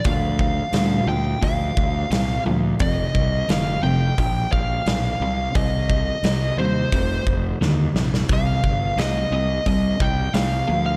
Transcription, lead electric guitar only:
X:1
M:4/4
L:1/16
Q:1/4=87
K:Cdor
V:1 name="Lead electric guitar"
f2 f4 g2 f6 z2 | e4 f2 g4 f6 | e6 c4 z6 | f4 e2 e2 e2 g2 f3 f |]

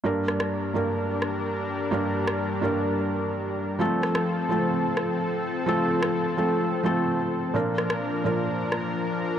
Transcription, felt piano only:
X:1
M:4/4
L:1/8
Q:1/4=128
K:Gm
V:1 name="Felt piano"
[G,,G,B,DB]3 [G,,G,B,DB]4- [G,,G,B,DB] | [G,,G,B,DB]3 [G,,G,B,DB]4- [G,,G,B,DB] | [F,A,CA]3 [F,A,CA]4- [F,A,CA] | [F,A,CA]3 [F,A,CA]2 [F,A,CA]3 |
[B,,F,B,DB]3 [B,,F,B,DB]4- [B,,F,B,DB] |]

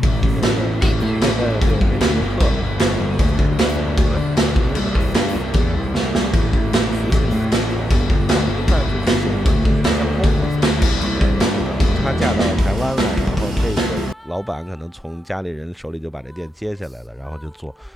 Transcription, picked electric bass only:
X:1
M:4/4
L:1/8
Q:1/4=153
K:Gmix
V:1 name="Picked electric bass" clef=bass
A,,, A,,, A,,,2 A,,, A,, A,,,2 | G,,, G,,, D,, G,,, C,, G,,, G,,, G,,, | D,, D,, D,,2 D,, D, D,, C,, | C,, C,, G,, C,, E,, C,, C,, C,, |
A,,, A,,, A,,,2 A,,, A,, A,,,2 | G,,, G,,, D,, G,,, C,, G,,, G,,, G,,, | D,, D,, D,,2 D,, D, D,, C,, | C,, C,, G,, C,, E,,, E,,, E,,, E,,, |
[K:C] C,,2 C,, C,, C,,2 C,, C,, |]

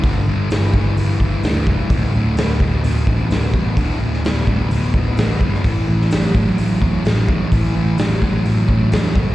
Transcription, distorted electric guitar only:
X:1
M:4/4
L:1/8
Q:1/4=128
K:D
V:1 name="Distorted electric guitar" clef=bass
[G,,D,] [G,,D,] [G,,E,] [G,,E,] [G,,E,] [G,,E,] [G,,E,] [G,,E,] | [D,,A,,] [D,,A,,] [D,,B,,] [D,,B,,] [D,,B,,] [D,,B,,] [D,,B,,] [D,,B,,] | [D,,A,,] [D,,A,,] [D,,B,,] [D,,B,,] [D,,B,,] [D,,B,,] [D,,B,,] [D,,B,,] | [A,,E,] [A,,E,] [A,,F,] [A,,F,] [A,,F,] [A,,F,] [A,,F,] [A,,F,] |
[A,,E,] [A,,E,] [A,,F,] [A,,F,] [A,,F,] [A,,F,] [A,,F,] [A,,F,] |]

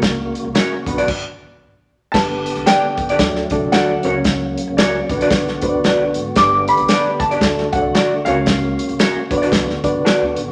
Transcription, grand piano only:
X:1
M:4/4
L:1/8
Q:"Swing" 1/4=114
K:G
V:1 name="Grand piano"
d6 z2 | a2 g4 f2- | f2 d4- d z | d' b2 a2 f2 =f- |
=f3 z4 z |]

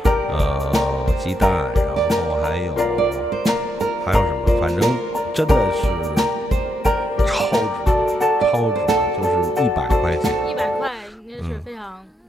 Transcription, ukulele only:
X:1
M:4/4
L:1/8
Q:"Swing 16ths" 1/4=88
K:Gm
V:1 name="Ukulele"
[Bdgb]2 [Bdgb]2 [Bdgb]2 [Bdgb] [Bdb] | [Bdfb]2 [Bdfb] [Bdb] [Bdfb]2 [Bdfb] [Bdb] | [Bdgb]2 [Bdgb]2 [Bdgb]2 [Bdgb] [Ada] | [Ad^fa]2 [Adfa] [Ada] [Adfa]2 [Adfa] [Ada] |]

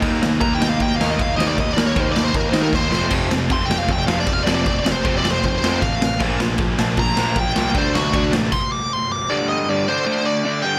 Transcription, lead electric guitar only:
X:1
M:4/4
L:1/8
Q:1/4=156
K:Fmix
V:1 name="Lead electric guitar"
z2 (3b g f (3g f e (3f e d | (3e d ^c (3=c d c (3B c B c2 | z2 (3c' g f (3g f d (3f d d | (3d d c (3c d c (3c c c f2 |
z4 b2 g g | c ^F2 z c' d' c' d' | [K:Dphr] d e d c2 d2 g |]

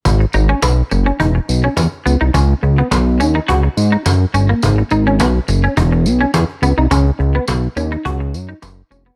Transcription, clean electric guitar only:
X:1
M:4/4
L:1/16
Q:1/4=105
K:G#m
V:1 name="Clean electric guitar"
z2 D C B, z2 C D z2 C z2 B, D | C z2 B, z2 C D F z2 D z2 C A, | z2 D C B, z2 C D z2 C z2 B, D | C z2 B, z2 C D F z2 D z2 C B, |]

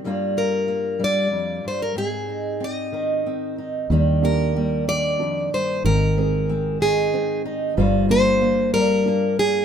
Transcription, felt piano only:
X:1
M:3/4
L:1/8
Q:1/4=93
K:Eb
V:1 name="Felt piano"
z6 | z6 | E, [B,DG] B,2 D2 | E, [A,C] A,2 C2 |
F, [B,D] B,2 D2 |]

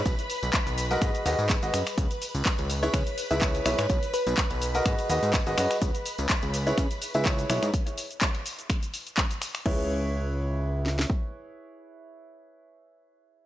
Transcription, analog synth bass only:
X:1
M:4/4
L:1/16
Q:"Swing 16ths" 1/4=125
K:C#m
V:1 name="Analog synth bass" clef=bass
B,,, z2 B,,, z B,,,3 G,, z D,, G,, z G,,, F,, z | C,, z2 C,, z C,,3 C, z2 C,,3 B,,, G,, | B,,, z2 B,,, z B,,,3 G,, z D,, G,, z G,,, F,, z | C,, z2 C,, z C,,3 C, z2 C,,3 B,,, G,, |
z16 | C,,12 z4 | z16 |]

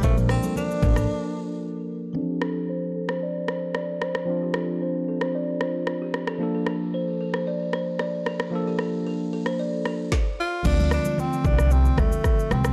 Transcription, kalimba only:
X:1
M:4/4
L:1/16
Q:1/4=113
K:Dm
V:1 name="Kalimba"
c z B A B z B A z8 | z G A z c z A c d z c z d z c z | z G A z c z A c d z c z2 G z A | z A B z c z B c d z c z d z B z |
z G A z B z A c d z B z4 z | z16 |]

